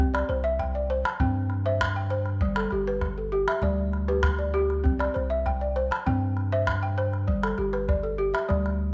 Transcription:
Already playing: balafon G4
0.00 sub bass C2, balafon C4
0.14 balafon D5, calabash click
0.29 sub bass C2, balafon C5, calabash click
0.44 balafon E5
0.59 balafon G5, calabash thump, calabash click
0.75 balafon D5
0.90 balafon C5
1.05 balafon A5, calabash click
1.20 sub bass G2, balafon C4 G5, calabash thump
1.50 calabash click
1.66 balafon C5 E5
1.81 calabash thump, calabash click
1.96 balafon G5, calabash click
2.10 balafon C5, calabash click
2.26 calabash click
2.41 sub bass G1, balafon G3, calabash thump
2.56 balafon A4, calabash click
2.71 sub bass G1, balafon G4, calabash click
2.87 balafon B4
3.01 calabash thump, calabash click
3.18 balafon A4
3.32 balafon G4
3.48 balafon E5, calabash click
3.62 sub bass D2, balafon G3 D5, calabash thump
3.93 calabash click
4.08 balafon G4 B4
4.23 calabash thump, calabash click
4.39 balafon D5, calabash click
4.54 balafon G4, calabash click
4.70 calabash click
4.84 sub bass C2, balafon C4, calabash thump
4.99 balafon D5, calabash click
5.14 sub bass C2, balafon C5, calabash click
5.30 balafon E5
5.46 balafon G5, calabash thump, calabash click
5.61 balafon D5
5.76 balafon C5
5.91 balafon A5, calabash click
6.06 sub bass G2, balafon C4 G5, calabash thump
6.37 calabash click
6.52 balafon C5 E5
6.67 calabash thump, calabash click
6.83 balafon G5, calabash click
6.98 balafon C5, calabash click
7.13 calabash click
7.28 sub bass G1, balafon G3, calabash thump
7.43 balafon A4, calabash click
7.58 sub bass G1, balafon G4, calabash click
7.73 balafon B4, calabash click
7.89 balafon D5, calabash thump, calabash click
8.03 balafon A4
8.18 balafon G4
8.34 balafon E5, calabash click
8.49 sub bass D2, balafon G3 D5, calabash thump, calabash click
8.66 calabash click

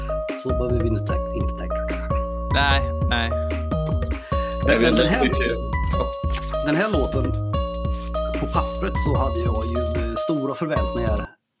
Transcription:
Already playing: 808-style bass G#1
0.09 synth bell D#5 D#6
0.29 snare
0.49 808-style bass G#1, synth bell D#5 D#6, kick, cross-stick
0.69 808-style bass G#2, kick
0.80 kick, cross-stick
1.09 808-style bass A#1, synth bell C#5 C#6, kick
1.40 808-style bass A#1, kick
1.70 synth bell D#5 D#6
1.90 snare
2.10 808-style bass A#1, synth bell C#5 C#6, kick
2.51 808-style bass D#2, synth bell B5 B6, kick
2.61 kick
2.70 synth bell C#5 C#6, kick
3.01 808-style bass D#2, kick
3.31 synth bell D#5 D#6
3.51 snare
3.71 808-style bass D#3, synth bell D#5 D#6, kick, cross-stick
3.91 808-style bass D#2, kick
4.02 kick, cross-stick
4.12 snare
4.32 808-style bass A#1, synth bell C#5 C#6, kick, closed hi-hat
4.52 closed hi-hat
4.63 808-style bass A#1, kick
4.72 closed hi-hat
4.92 synth bell D#5 D#6, closed hi-hat
5.12 snare, closed hi-hat
5.32 808-style bass A#1, synth bell C#5 C#6, kick, closed hi-hat
5.53 closed hi-hat
5.73 808-style bass G#1, synth bell B5 B6, kick, closed hi-hat
5.83 kick
5.93 synth bell C#5 C#6, kick, closed hi-hat
6.13 closed hi-hat
6.24 808-style bass G#1, kick
6.33 closed hi-hat
6.53 synth bell D#5 D#6, closed hi-hat
6.60 closed hi-hat
6.67 closed hi-hat
6.74 snare, closed hi-hat
6.93 808-style bass G#1, synth bell D#5 D#6, kick, cross-stick, closed hi-hat
7.04 closed hi-hat
7.14 808-style bass G#2, kick, closed hi-hat
7.24 kick, cross-stick
7.34 closed hi-hat
7.53 808-style bass A#1, synth bell C#5 C#6, kick, closed hi-hat
7.74 closed hi-hat
7.85 808-style bass A#1, kick
7.94 closed hi-hat
8.14 synth bell D#5 D#6, closed hi-hat
8.35 snare, closed hi-hat
8.54 808-style bass A#1, synth bell C#5 C#6, kick, closed hi-hat
8.75 closed hi-hat
8.95 808-style bass A#1, synth bell B5 B6, kick, closed hi-hat
9.06 808-style bass A#2, kick
9.15 808-style bass D#2, synth bell C#5 C#6, kick, closed hi-hat
9.35 closed hi-hat
9.46 808-style bass D#2, kick
9.55 closed hi-hat
9.62 closed hi-hat
9.69 closed hi-hat
9.75 synth bell D#5 D#6, closed hi-hat
9.81 closed hi-hat
9.86 closed hi-hat
9.91 closed hi-hat
9.96 kick, snare
10.16 synth bell D#5 D#6
10.76 808-style bass A#1, analog synth pad C#3 A#3 F4 G#4, synth bell C#5 C#6, synth pluck A#5, kick, closed hi-hat
10.96 closed hi-hat
11.07 808-style bass A#1, kick
11.17 closed hi-hat

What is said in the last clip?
så behöver vi inte, inte tänka kanske. Nej, nej. Men den, här, den här låten, på pappret så hade jag ju stora förväntningar